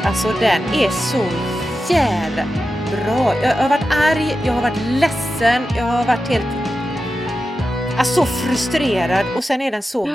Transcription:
<<
  \new Staff \with { instrumentName = "Lead electric guitar" } { \time 6/8 \key b \major \tempo 4. = 64 cis''8 dis''8 cis''8 b'4 r8 | r4 gis'4 b'8 gis'8 | b'8 gis'4 r4. | r4 gis'4 a'8 gis'8 |
b'8 b'4 r4 b'8 | }
  \new Staff \with { instrumentName = "Overdriven electric guitar" } { \time 6/8 \key b \major <b, fis b cis' fis'>8 <b, fis b cis' fis'>8 <b, fis b cis' fis'>8 <b, fis b cis' fis'>4 <b, fis b cis' fis'>8 | gis,8 b8 gis8 b8 dis'8 gis'8 | gis,8 cis'8 gis8 cis'8 e'8 gis'8 | ais8 cis'8 ais8 cis'8 fis'8 ais'8 |
b,8 b8 fis8 b8 dis'8 b'8 | }
  \new Staff \with { instrumentName = "Picked electric bass" } { \clef bass \time 6/8 \key b \major b,,8 b,,16 r16 b,,8 b,,8 b,,8 dis,16 r16 | gis,,8 gis,,8 dis,8 gis,,8 gis,,8 gis,,16 r16 | gis,,8 gis,,8 gis,,8 gis,,8 gis,,8 gis,,16 r16 | ais,,8 ais,,8 cis,8 ais,,8 ais,,8 ais,,16 r16 |
b,,8 b,,8 fis,8 b,,8 b,,8 ais,,16 r16 | }
  \new DrumStaff \with { instrumentName = "Drums" } \drummode { \time 6/8 <bd cymr>8 cymr8 cymr8 cymr8 cymr8 cymr8 | <cymc hh bd>8 hh8 <hh bd>8 <hh sn>8 hh8 hh8 | <hh bd>8 hh8 <hh bd>8 <hh sn>8 hh8 hh8 | <hh bd>8 hh8 <hh bd>8 <hh sn>8 hh8 hh8 |
<hh bd>8 hh8 <hh bd>8 <hh sn>8 hh8 hh8 | }
>>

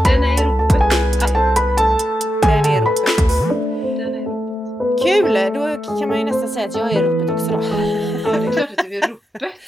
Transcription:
<<
  \new Staff \with { instrumentName = "Soft synth lead" } { \time 4/4 \key a \minor \tempo 4 = 139 r4. b'4. c''8 b'8 | a'2.~ a'8 b'8 | r1 | r1 |
r1 | }
  \new Staff \with { instrumentName = "Grand piano" } { \time 4/4 \key a \minor <b' b''>8. <a' a''>8 <a' a''>8 <gis' gis''>4~ <gis' gis''>16 <a' a''>8 <b' b''>8 | <a' a''>4. <gis' gis''>8 <a' a''>8 <b' b''>4. | <d' d''>8. <c' c''>8 <c' c''>8 <a a'>4~ <a a'>16 <b b'>8 <c' c''>8 | <a a'>4. <gis gis'>8 <a a'>8 <c' c''>4 <a a'>8 |
<b b'>8. <a a'>8 <a a'>8 <gis gis'>4~ <gis gis'>16 <a a'>8 <b b'>8 | }
  \new Staff \with { instrumentName = "Tine electric piano" } { \time 4/4 \key a \minor r1 | r1 | <a a' c'' e''>1~ | <a a' c'' e''>1 |
<e e' b'>1 | }
  \new Staff \with { instrumentName = "808-style bass" } { \clef bass \time 4/4 \key a \minor d,4 c,16 d,16 c,2~ c,8~ | c,8 r4 d8. a,16 r8. d,8 f16 | r1 | r1 |
r1 | }
  \new DrumStaff \with { instrumentName = "Drums" } \drummode { \time 4/4 <hh bd>8. hh16 r8 <hh bd>8 \tuplet 3/2 { <hc hh sn>16 r16 r16 hh16 hh16 hh16 } r8 <hh ss>8 | hh8 hh8 hh8 <hh bd>8 hh8. hh16 <hc sn>16 <hh bd>16 hho8 | r4 r4 r4 r4 | r4 r4 r4 r4 |
r4 r4 r4 r4 | }
>>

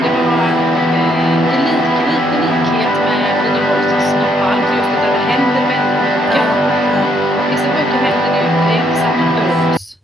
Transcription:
\new Staff \with { instrumentName = "Overdriven electric guitar" } { \time 4/4 \key e \minor \tempo 4 = 172 <e b e' g'>4 <e b e' g'>8 <b e' g'>8 <e b e' g'>8 <b e' g'>8 <e b e' g'>4 | <e b e' g'>4 <e b e' g'>8 <b e' g'>8 <e b e' g'>8 <b e' g'>8 <e b e' g'>4 | <g b d' g'>4 <g b d' g'>8 <b d' g'>8 <g b d' g'>8 <b d' g'>8 <g b d' g'>4 | <g b d' g'>4 <g b d' g'>8 <b d' g'>8 <g b d' g'>8 <b d' g'>8 <g b d' g'>4 |
<g b d' g'>4 <g b d' g'>8 <b d' g'>8 <g b d' g'>8 <b d' g'>8 <g b d' g'>4 | <g b d' g'>4 <g b d' g'>8 <b d' g'>8 <g b d' g'>8 <b d' g'>8 <g b d' g'>4 | <e b e' g'>4 <e b e' g'>8 <b e' g'>8 <e b e' g'>8 <b e' g'>8 <e b e' g'>4 | }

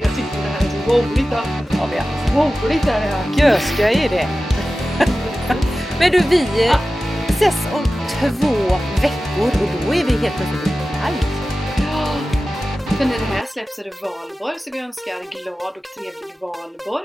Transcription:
<<
  \new Staff \with { instrumentName = "Overdriven electric guitar" } { \time 4/4 \key d \major \tempo 4 = 107 <d fis a d' fis'>8 <fis a d' fis'>16 <a d' fis'>16 <d fis a d' fis'>4~ <d fis a d' fis'>16 <a d' fis'>16 <fis a d' fis'>8 <d fis a d' fis'>8 <fis a d' fis'>16 <a d' fis'>16 | <g, d g b d' g'>8 <g b d' g'>16 <g b d' g'>16 <g, d g b d' g'>4~ <g, d g b d' g'>16 <g b d' g'>16 <g b d' g'>8 <g, d g b d' g'>8 <g b d' g'>16 <g b d' g'>16 | <e, b, e g b e'>8 <e g b e'>16 <e g b e'>16 <e, b, e g b e'>4~ <e, b, e g b e'>16 <e g b e'>16 <e g b e'>8 <e, b, e g b e'>8 <e g b e'>16 <e g b e'>16 | <a, e a cis' e'>8 <e a cis' e'>16 <a cis' e'>16 <a, e a cis' e'>4~ <a, e a cis' e'>16 <a cis' e'>16 <e a cis' e'>8 <a, e a cis' e'>8 <e a cis' e'>16 <a cis' e'>16 |
<d a d' fis'>8 <d a d' fis'>16 <a d' fis'>16 <d a d' fis'>4~ <d a d' fis'>16 <a d' fis'>16 <d a d' fis'>8 <d a d' fis'>8 <d a d' fis'>16 <a d' fis'>16 | <g, d g b d' g'>8 <g b d' g'>16 <g b d' g'>16 <g, d g b d' g'>4~ <g, d g b d' g'>16 <g b d' g'>16 <g b d' g'>8 <g, d g b d' g'>8 <g b d' g'>16 <g b d' g'>16 | }
  \new Staff \with { instrumentName = "Fingered electric bass" } { \clef bass \time 4/4 \key d \major d,8 d,8 d,8 d,8 d,8 d,8 d,8 fis,,8 | g,,8 g,,8 g,,4 d,8 g,,8 g,,8 dis,8 | e,,8 e,,8 e,,8 e,,8 e,,8 e,,8 e,,8 g,,8 | a,,8 a,,8 a,,4 e,8 a,,8 a,,8 cis,8 |
d,8 d,8 d,8 d,8 d,8 d,8 d,8 d,8 | g,,8 g,,8 g,,4 d,8 g,,8 g,,8 fis,,8 | }
  \new DrumStaff \with { instrumentName = "Drums" } \drummode { \time 4/4 <cymc bd>8 cymr8 <bd cymr sn>8 cymr16 sn16 <bd cymr>8 <cymr sn>8 <cymr sn>16 sn16 cymr8 | <bd cymr>8 cymr8 <bd cymr sn>8 cymr16 sn16 <bd cymr>8 <cymr sn>8 <cymr sn>16 sn16 cymr8 | <cymc bd>8 cymr8 <bd cymr sn>8 cymr8 <bd cymr>8 <cymr sn>8 <cymr sn>8 cymr8 | <bd cymr>8 cymr8 <bd cymr sn>8 cymr16 sn16 <bd cymr>8 cymr8 <cymr sn>16 sn16 <bd cymr>8 |
<cymc bd>8 cymr8 <bd cymr sn>8 cymr8 <bd cymr>8 <cymr sn>8 <cymr sn>16 sn16 cymr8 | <bd cymr>8 cymr8 <bd cymr sn>8 cymr8 <bd cymr>8 cymr8 <cymr sn>8 cymr8 | }
>>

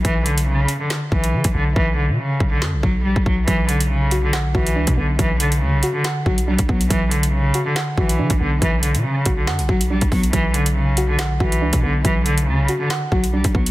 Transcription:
<<
  \new Staff \with { instrumentName = "Synth pluck" } { \time 4/4 \key b \minor \tempo 4 = 140 r1 | r1 | fis4. fis'8 fis''8 fis'8 d'8 b8 | fis4. fis'8 fis''8 fis'8 d'8 b8 |
fis4. fis'8 fis''8 fis'8 d'8 b8 | fis4. fis'8 fis''8 fis'8 d'8 b8 | fis4. fis'8 fis''8 fis'8 d'8 b8 | fis4. fis'8 fis''8 fis'8 d'8 b8 | }
  \new Staff \with { instrumentName = "Cello" } { \clef bass \time 4/4 \key b \minor e8 d8 cis8. d16 r8 e4 d8 | e8 d8 cis8. d16 r8 fis8 g8 fis8 | e8 d8 cis8. d16 r8 e4 d8 | e8 d8 cis8. d16 r8 fis8 g8 fis8 |
e8 d8 cis8. d16 r8 e4 d8 | e8 d8 cis8. d16 r8 fis8 g8 fis8 | e8 d8 cis8. d16 r8 e4 d8 | e8 d8 cis8. d16 r8 fis8 g8 fis8 | }
  \new Staff \with { instrumentName = "808-style bass" } { \clef bass \time 4/4 \key b \minor b,,4. r4 b,,8 d16 b,,16 b,,8 | b,,8. b,16 r8 b,,8 fis,16 b,,16 b,,8 ais,,16 b,,16 b,,8 | b,,2 ais,,16 b,,16 b,,8 cis,16 b,16 b,,8 | b,,4 d,16 b,,16 r4 b,,8. b,,16 b,,8 |
b,,4. r4 b,,8 d16 b,,16 b,,8 | b,,8. b,16 r8 b,,8 fis,16 b,,16 b,,8 ais,,16 b,,16 b,,8 | b,,2 ais,,16 b,,16 b,,8 cis,16 b,16 b,,8 | b,,4 d,16 b,,16 r4 b,,8. b,,16 b,,8 | }
  \new DrumStaff \with { instrumentName = "Drums" } \drummode { \time 4/4 <hh bd>8 hh16 hh16 r8 hh8 <hc hh sn>8 bd16 hh16 r16 <hh bd>8. | bd4 r8 bd8 <hc sn>8 bd8 r16 bd16 bd8 | <hh bd>8 hh16 hh16 r8 hh8 <hc hh sn>8 bd16 hh16 r16 <hh bd>8. | <hh bd>8 hh16 hh16 r8 hh8 <hc hh sn>8 bd16 hh16 r16 <hh bd>16 bd16 hh16 |
<hh bd>8 hh16 hh16 r8 hh8 <hc hh sn>8 bd16 hh16 r16 <hh bd>8. | <hh bd>8 hh16 hh16 r8 <hh bd>8 <hc hh sn>16 hh16 bd16 hh16 r16 <hh bd>16 <hho bd>16 hh16 | <hh bd>8 hh16 hh16 r8 hh8 <hc hh sn>8 bd16 hh16 r16 <hh bd>8. | <hh bd>8 hh16 hh16 r8 hh8 <hc hh sn>8 bd16 hh16 r16 <hh bd>16 bd16 hh16 | }
>>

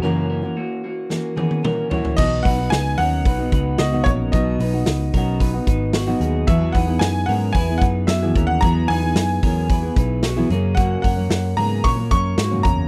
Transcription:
<<
  \new Staff \with { instrumentName = "Upright piano" } { \time 4/4 \key b \major \tempo 4 = 112 r1 | dis''8 fis''8 gis''8 fis''4. dis''8 cis''8 | dis''2. r4 | e''8 fis''8 gis''8 fis''8 gis''8 fis''8 e''8. fis''16 |
ais''8 gis''2 r4. | fis''8 fis''4 ais''8 cis'''8 cis'''4 ais''8 | }
  \new Staff \with { instrumentName = "Clean electric guitar" } { \time 4/4 \key b \major <cis' ais'>8 <cis' ais'>8 <ais fis'>8 <ais fis'>4 <b gis'>8 <cis' ais'>8 <e' cis''>8 | <b fis'>8 <dis' b'>4 <cis' ais'>8 <dis' b'>8 <dis' b'>8 <b fis'>8 <cis' ais'>8 | <b fis'>8 <dis' b'>4 <cis' ais'>8 <dis' b'>8 <dis' b'>8 <b fis'>8 <b gis'>8 | <b fis'>8 <dis' b'>4 <cis' ais'>8 <e' b'>8 <dis' b'>8 <b fis'>8 <cis' ais'>8 |
<b gis'>8 <dis' b'>4 <cis' ais'>8 <e' b'>8 <dis' b'>8 <b fis'>8 <cis' gis'>8 | <ais fis'>8 <cis' ais'>4 <b gis'>8 <cis' ais'>8 <cis' ais'>8 <ais fis'>8 <cis' ais'>8 | }
  \new Staff \with { instrumentName = "Steel-string acoustic guitar" } { \time 4/4 \key b \major <fis, cis e ais cis' fis'>8. <e ais cis' fis'>4~ <e ais cis' fis'>16 <e ais cis' fis'>8 <e ais cis' fis'>8 <e ais cis' fis'>8 <e ais cis' fis'>8 | <b, fis b dis' fis'>8. <b dis' fis'>8. <fis b dis' fis'>8. <b dis' fis'>4 <b, fis b dis' fis'>8. | <b, fis b dis' fis'>8. <b dis' fis'>8. <fis b dis' fis'>8. <b dis' fis'>4 <b, fis b dis' fis'>8. | <e fis b e' gis'>8. <b e' gis'>8. <fis b e' gis'>8. <b e' gis'>4 <e fis b e' gis'>8. |
<e fis b e' gis'>8. <b e' gis'>8. <fis b e' gis'>8. <b e' gis'>4 <e fis b e' gis'>16 <fis, cis fis ais cis'>8~ | <fis, cis fis ais cis'>8. <fis ais cis'>8. <cis fis ais cis'>8. <fis ais cis'>4 <fis, cis fis ais cis'>8. | }
  \new Staff \with { instrumentName = "Picked electric bass" } { \clef bass \time 4/4 \key b \major r1 | b,,8 b,,8 cis,8 dis,8 b,,8 cis,8 cis,8 ais,,8 | b,,8 b,,8 cis,8 b,,4 gis,,4 dis,8 | e,8 e,8 fis,8 gis,8 e,8 fis,8 fis,8 dis,8 |
e,8 e,8 fis,8 e,4 b,,4 fis,8~ | fis,8 fis,8 fis,8 gis,8 ais,8 fis,8 gis,8 e,8 | }
  \new DrumStaff \with { instrumentName = "Drums" } \drummode { \time 4/4 r4 r4 sn8 tommh16 tommh16 toml8 tomfh16 tomfh16 | <cymc bd>8 <hho hhp bd>8 <hho hhp sn>8 <hho hhp>8 <hho hhp bd>8 <hho hhp bd>8 <hho hhp sn>8 <hho hhp bd>8 | <hho hhp bd>8 <hho hhp>8 <hho hhp sn>8 <hho hhp bd>8 <hho hhp bd>8 <hho hhp bd>8 <hho hhp sn>8 <hho hhp>8 | <hho hhp bd>8 <hho hhp bd>8 <hho hhp sn>8 <hho hhp>8 <hho hhp bd>8 <hho hhp bd>8 <hho hhp sn>8 <hho hhp bd>8 |
<hho hhp bd>8 <hho hhp>8 <hho hhp sn>8 <hho hhp bd>8 <hho hhp bd>8 <hho hhp bd>8 <hho hhp sn>8 <hho hhp>8 | <hho hhp bd>8 <hho hhp bd>8 <hho hhp sn>8 <hho hhp>8 <hho hhp bd>8 <hho hhp bd>8 <hho hhp sn>8 <hho hhp bd>8 | }
>>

